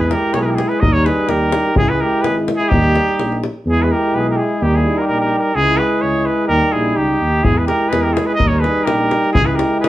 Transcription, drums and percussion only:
0.11 davul high medium
0.34 davul high medium
0.58 davul high medium
0.71 davul high soft
0.83 davul low medium
1.06 davul high medium
1.29 davul high medium
1.52 davul high medium
1.66 davul high soft
1.76 davul low loud
2.24 davul high medium
2.48 davul high medium
2.61 davul high soft
2.72 davul low medium
2.84 davul high soft
2.96 davul high medium
3.09 davul high soft
3.19 davul high medium
3.32 davul high soft
3.44 davul high medium
7.45 davul low medium
7.68 davul high medium
7.93 davul high medium
8.17 davul high medium
8.30 davul high soft
8.40 davul low medium
8.64 davul high medium
8.87 davul high medium
9.11 davul high medium
9.24 davul high soft
9.35 davul low medium
9.59 davul high medium
9.84 davul high medium

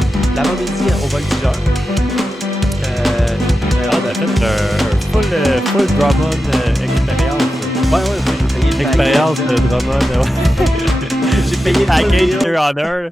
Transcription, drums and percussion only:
0.01 kick loud
0.01 closed hi-hat soft
0.01 ride medium
0.13 ride soft
0.23 kick loud
0.23 closed hi-hat medium
0.23 ride medium
0.36 closed hi-hat soft
0.45 snare loud
0.45 clap loud
0.45 closed hi-hat soft
0.45 ride loud
0.57 snare soft
0.57 closed hi-hat soft
0.67 closed hi-hat medium
0.67 ride medium
0.79 snare soft
0.79 closed hi-hat soft
0.88 kick loud
0.88 closed hi-hat soft
0.88 open hi-hat medium
1.01 closed hi-hat soft
1.10 closed hi-hat medium
1.10 ride medium
1.23 closed hi-hat soft
1.32 snare loud
1.32 clap loud
1.32 closed hi-hat soft
1.32 ride medium
1.44 kick medium
1.44 closed hi-hat soft
1.54 closed hi-hat medium
1.54 ride medium
1.66 kick medium
1.66 closed hi-hat soft
1.76 closed hi-hat soft
1.76 ride medium
1.97 kick medium
1.97 closed hi-hat medium
1.97 ride medium
2.09 snare soft
2.09 closed hi-hat soft
2.19 snare loud
2.19 clap loud
2.19 closed hi-hat soft
2.19 ride medium
2.31 closed hi-hat soft
2.41 closed hi-hat medium
2.41 ride medium
2.53 closed hi-hat soft
2.62 kick loud
2.62 closed hi-hat soft
2.62 ride medium
2.75 closed hi-hat soft
2.84 closed hi-hat medium
2.84 ride medium
2.97 closed hi-hat soft
3.05 snare loud
3.05 clap loud
3.05 closed hi-hat soft
3.05 ride loud
3.18 kick loud
3.18 closed hi-hat soft
3.27 closed hi-hat medium
3.27 ride medium
3.40 snare soft
3.40 closed hi-hat soft
3.49 kick loud
3.49 closed hi-hat soft
3.49 ride medium
3.62 ride soft
3.71 kick medium
3.71 closed hi-hat medium
3.71 ride medium
3.84 closed hi-hat soft
3.92 snare loud
3.92 clap loud
3.92 closed hi-hat soft
3.92 ride medium
4.05 snare soft
4.05 closed hi-hat soft
4.15 closed hi-hat medium
4.15 ride medium
4.27 snare soft
4.27 closed hi-hat soft
4.36 kick loud
4.36 closed hi-hat soft
4.36 open hi-hat medium
4.49 closed hi-hat soft
4.58 closed hi-hat medium
4.58 ride medium
4.71 closed hi-hat soft
4.80 snare loud
4.80 clap loud
4.80 closed hi-hat soft
4.80 ride medium
4.92 kick loud
4.92 closed hi-hat soft
5.01 closed hi-hat medium
5.01 ride medium
5.13 kick medium
5.13 closed hi-hat soft
5.23 closed hi-hat soft
5.23 ride medium
5.45 snare loud
5.45 closed hi-hat medium
5.45 ride medium
5.57 closed hi-hat soft
5.67 clap loud
5.67 closed hi-hat soft
5.67 ride medium
5.79 snare loud
5.79 closed hi-hat soft
5.79 ride medium
5.88 closed hi-hat medium
6.01 closed hi-hat soft
6.01 ride medium
6.10 kick loud
6.10 closed hi-hat soft
6.10 ride medium
6.23 closed hi-hat soft
6.32 closed hi-hat medium
6.32 ride medium
6.44 closed hi-hat soft
6.53 snare loud
6.53 clap loud
6.53 closed hi-hat soft
6.53 ride medium
6.66 kick loud
6.66 closed hi-hat soft
6.75 closed hi-hat medium
6.75 ride medium
6.88 snare soft
6.88 closed hi-hat soft
6.97 kick loud
6.97 closed hi-hat soft
6.97 ride medium
7.09 ride soft
7.19 kick loud
7.19 closed hi-hat medium
7.19 ride medium
7.31 closed hi-hat soft
7.40 snare loud
7.40 clap loud
7.40 closed hi-hat soft
7.40 ride medium
7.53 snare soft
7.53 closed hi-hat soft
7.62 closed hi-hat medium
7.62 ride medium
7.75 snare soft
7.75 closed hi-hat soft
7.83 kick loud
7.83 closed hi-hat soft
7.83 open hi-hat medium
7.97 closed hi-hat soft
8.06 closed hi-hat medium
8.06 ride medium
8.18 closed hi-hat soft
8.27 snare loud
8.27 clap loud
8.27 closed hi-hat soft
8.27 ride loud
8.40 kick loud
8.40 closed hi-hat soft
8.49 closed hi-hat medium
8.49 ride medium
8.62 kick medium
8.62 closed hi-hat soft
8.71 closed hi-hat soft
8.71 ride loud
8.93 kick medium
8.93 closed hi-hat medium
8.93 ride medium
9.05 snare soft
9.05 closed hi-hat soft
9.14 snare loud
9.14 clap loud
9.14 closed hi-hat soft
9.14 ride loud
9.27 closed hi-hat soft
9.36 closed hi-hat medium
9.36 ride medium
9.49 closed hi-hat soft
9.57 kick loud
9.57 closed hi-hat soft
9.57 ride medium
9.70 closed hi-hat soft
9.80 closed hi-hat medium
9.80 ride medium
9.92 closed hi-hat soft
10.01 snare loud
10.01 clap loud
10.01 closed hi-hat soft
10.01 ride medium
10.14 kick loud
10.14 closed hi-hat soft
10.23 closed hi-hat medium
10.36 closed hi-hat soft
10.45 kick loud
10.45 closed hi-hat soft
10.45 ride medium
10.57 ride soft
10.66 kick medium
10.66 closed hi-hat medium
10.66 ride medium
10.79 closed hi-hat soft
10.79 ride soft
10.87 kick medium
10.87 clap loud
10.87 closed hi-hat soft
10.87 ride medium
11.01 closed hi-hat soft
11.10 closed hi-hat medium
11.10 ride medium
11.22 snare medium
11.22 closed hi-hat soft
11.32 kick loud
11.32 closed hi-hat soft
11.32 open hi-hat medium
11.44 closed hi-hat soft
11.53 closed hi-hat medium
11.53 ride medium
11.66 closed hi-hat soft
11.74 snare loud
11.74 clap loud
11.74 closed hi-hat soft
11.74 ride medium
11.88 kick loud
11.88 closed hi-hat soft
11.97 snare loud
11.97 closed hi-hat medium
11.97 ride medium
12.10 kick loud
12.10 closed hi-hat soft
12.19 closed hi-hat soft
12.19 ride medium
12.31 closed hi-hat soft
12.40 closed hi-hat medium
12.40 ride medium

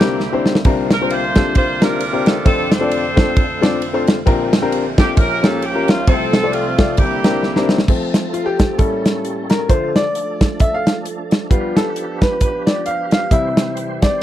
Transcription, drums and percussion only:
0.01 snare loud
0.01 ride medium
0.20 snare medium
0.46 snare medium
0.55 snare loud
0.64 kick loud
0.64 ride medium
0.91 snare loud
0.91 ride medium
1.10 ride medium
1.35 kick medium
1.35 snare loud
1.35 ride medium
1.55 kick loud
1.55 ride medium
1.82 snare loud
1.82 ride medium
2.00 ride medium
2.26 snare loud
2.26 ride medium
2.46 kick loud
2.46 ride medium
2.72 snare loud
2.72 ride medium
2.91 ride medium
3.17 kick loud
3.17 snare loud
3.17 ride medium
3.36 kick loud
3.36 ride medium
3.63 snare loud
3.63 ride medium
3.82 ride medium
4.07 snare loud
4.07 ride medium
4.27 kick loud
4.27 ride medium
4.53 snare loud
4.53 ride medium
4.72 ride medium
4.98 kick loud
4.98 snare loud
4.98 ride medium
5.17 kick loud
5.17 ride medium
5.44 snare loud
5.44 ride medium
5.62 ride medium
5.88 snare loud
5.88 ride medium
6.07 kick loud
6.07 ride medium
6.33 snare loud
6.33 ride medium
6.53 ride medium
6.78 kick loud
6.78 snare loud
6.78 ride medium
6.97 kick loud
6.97 ride medium
7.24 snare loud
7.24 ride medium
7.43 snare medium
7.56 snare medium
7.69 snare medium
7.78 snare loud
7.88 kick loud
7.88 crash medium
8.14 snare loud
8.14 closed hi-hat medium
8.34 closed hi-hat medium
8.59 kick medium
8.59 snare loud
8.59 closed hi-hat medium
8.79 kick loud
8.79 closed hi-hat medium
9.06 snare loud
9.06 closed hi-hat medium
9.25 closed hi-hat medium
9.50 snare medium
9.50 closed hi-hat medium
9.69 kick loud
9.69 closed hi-hat medium
9.96 snare loud
9.96 closed hi-hat medium
10.15 closed hi-hat medium
10.41 kick medium
10.41 snare loud
10.41 closed hi-hat medium
10.60 kick loud
10.60 closed hi-hat medium
10.87 snare loud
10.87 closed hi-hat medium
11.05 closed hi-hat medium
11.31 snare loud
11.31 closed hi-hat medium
11.51 kick loud
11.51 closed hi-hat medium
11.77 snare loud
11.77 closed hi-hat medium
11.96 closed hi-hat medium
12.21 kick medium
12.21 snare loud
12.21 closed hi-hat medium
12.41 kick loud
12.41 closed hi-hat medium
12.67 snare loud
12.67 closed hi-hat medium
12.86 closed hi-hat medium
13.11 snare loud
13.11 closed hi-hat medium
13.31 kick loud
13.31 closed hi-hat medium
13.57 snare loud
13.57 closed hi-hat medium
13.77 closed hi-hat medium
14.02 kick medium
14.02 snare loud
14.02 closed hi-hat medium

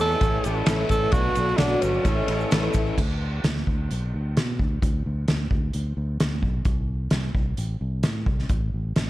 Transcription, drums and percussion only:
0.12 shaker soft
0.21 kick loud
0.21 ride medium
0.21 shaker medium
0.44 ride medium
0.44 shaker medium
0.66 snare loud
0.66 ride loud
0.66 shaker medium
0.89 kick medium
0.89 ride medium
0.89 shaker medium
1.12 kick loud
1.12 ride loud
1.12 shaker medium
1.35 ride medium
1.35 shaker medium
1.48 shaker soft
1.58 snare loud
1.58 ride loud
1.58 shaker medium
1.82 ride medium
1.82 shaker medium
1.93 shaker soft
2.05 kick medium
2.05 ride medium
2.05 shaker medium
2.28 ride medium
2.40 shaker soft
2.51 snare loud
2.51 ride loud
2.51 shaker medium
2.73 kick medium
2.73 ride medium
2.73 shaker loud
2.86 shaker soft
2.98 kick loud
2.98 crash medium
3.44 snare loud
3.44 closed hi-hat medium
3.57 snare soft
3.67 kick medium
3.91 closed hi-hat soft
4.37 snare loud
4.37 closed hi-hat medium
4.59 kick medium
4.82 kick medium
4.82 closed hi-hat medium
5.28 snare loud
5.28 closed hi-hat medium
5.51 kick medium
5.74 closed hi-hat soft
6.20 snare loud
6.20 closed hi-hat medium
6.43 kick medium
6.65 kick loud
6.65 closed hi-hat medium
7.10 snare loud
7.10 closed hi-hat medium
7.35 kick medium
7.57 closed hi-hat soft
8.03 snare loud
8.03 closed hi-hat medium
8.26 kick medium
8.39 snare soft
8.49 kick loud
8.49 closed hi-hat medium
8.96 snare loud
8.96 closed hi-hat medium

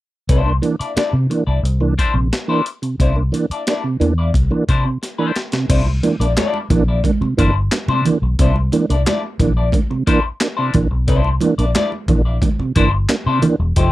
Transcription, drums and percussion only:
0.29 kick loud
0.29 closed hi-hat medium
0.63 closed hi-hat medium
0.81 closed hi-hat medium
0.97 snare loud
0.97 closed hi-hat medium
1.31 closed hi-hat medium
1.65 closed hi-hat medium
1.99 kick medium
1.99 closed hi-hat medium
2.33 snare loud
2.33 closed hi-hat medium
2.66 closed hi-hat medium
2.83 closed hi-hat soft
3.00 kick medium
3.00 closed hi-hat medium
3.34 closed hi-hat medium
3.51 closed hi-hat medium
3.67 snare loud
3.67 closed hi-hat medium
4.01 closed hi-hat medium
4.34 kick medium
4.34 closed hi-hat medium
4.69 kick medium
4.69 closed hi-hat medium
5.03 snare medium
5.03 closed hi-hat medium
5.36 snare medium
5.36 closed hi-hat medium
5.52 snare medium
5.52 closed hi-hat medium
5.70 kick loud
5.70 closed hi-hat medium
5.70 crash medium
5.70 muted conga soft
5.86 muted conga soft
6.03 closed hi-hat medium
6.03 high conga medium
6.21 closed hi-hat medium
6.37 snare loud
6.37 clap medium
6.37 closed hi-hat loud
6.37 muted conga soft
6.37 high conga medium
6.54 muted conga soft
6.70 kick loud
6.70 closed hi-hat medium
6.70 low conga medium
7.04 kick medium
7.04 closed hi-hat medium
7.04 muted conga soft
7.04 high conga medium
7.04 low conga medium
7.22 muted conga soft
7.39 kick medium
7.39 closed hi-hat medium
7.72 snare loud
7.72 clap loud
7.72 closed hi-hat medium
7.72 muted conga soft
7.88 muted conga soft
8.05 closed hi-hat medium
8.05 low conga medium
8.39 kick loud
8.39 closed hi-hat medium
8.39 muted conga soft
8.56 muted conga soft
8.72 closed hi-hat medium
8.72 high conga medium
8.90 closed hi-hat medium
9.06 snare loud
9.06 clap medium
9.06 closed hi-hat medium
9.06 muted conga soft
9.06 high conga medium
9.40 kick medium
9.40 closed hi-hat medium
9.40 low conga medium
9.72 kick medium
9.72 closed hi-hat medium
9.72 muted conga soft
9.72 high conga medium
9.72 low conga medium
9.91 muted conga soft
10.07 kick medium
10.07 closed hi-hat medium
10.41 snare loud
10.41 clap loud
10.41 closed hi-hat medium
10.74 kick medium
10.74 closed hi-hat medium
10.74 low conga medium
11.08 kick loud
11.08 closed hi-hat medium
11.08 muted conga soft
11.24 muted conga soft
11.41 closed hi-hat medium
11.41 high conga medium
11.59 closed hi-hat medium
11.75 snare loud
11.75 clap loud
11.75 closed hi-hat medium
11.75 muted conga soft
11.75 high conga medium
11.92 muted conga soft
12.08 kick loud
12.08 closed hi-hat medium
12.08 low conga medium
12.42 kick loud
12.42 closed hi-hat medium
12.42 muted conga soft
12.42 high conga medium
12.42 low conga medium
12.59 muted conga soft
12.76 kick medium
12.76 closed hi-hat medium
13.09 snare loud
13.09 clap loud
13.09 closed hi-hat medium
13.09 muted conga soft
13.42 closed hi-hat medium
13.42 low conga loud
13.76 kick medium
13.76 closed hi-hat medium
13.76 muted conga soft

